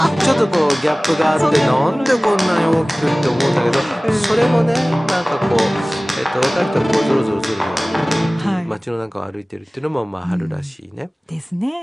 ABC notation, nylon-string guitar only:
X:1
M:4/4
L:1/8
Q:1/4=178
K:none
V:1 name="Nylon-string guitar"
[G,,D,G,_B,DG] [G,,D,G,B,DG] [G,B,DG]2 z2 [G,B,DG] [G,B,DG] | [A,,D,A,DEA] [A,,D,A,DEA] [A,DEA]2 z2 [A,DEA] [A,DEA] | z2 [_B,,D,F,_B,D_B] [F,B,DB] [B,,D,F,B,DB] [F,B,DB] z2 | z2 [C,E,CDG] [CDG] [C,E,CDG] [CDG] z2 |
[G,,D,G,_B,DG] [G,,D,G,B,DG] [G,B,DG]2 z2 [G,B,DG] [G,B,DG] | [A,,D,A,DEA] [A,,D,A,DEA] [A,DA]2 z2 [A,DEA] [A,DEA] | [A,,^C,E,A,^CA] z6 z |]